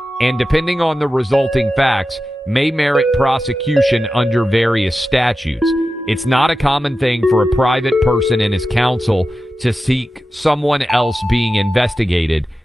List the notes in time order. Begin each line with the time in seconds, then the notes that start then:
Already playing: F#4 F#5 C#6 E6
1.33 C#5
2.95 B4
3.76 C#5
5.62 E4
7.23 F#4
7.92 A4
10.90 A5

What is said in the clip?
and depending on the resulting facts may merit prosecution under various statutes. It's not a common thing for a private person and his counsel to seek someone else being investigated,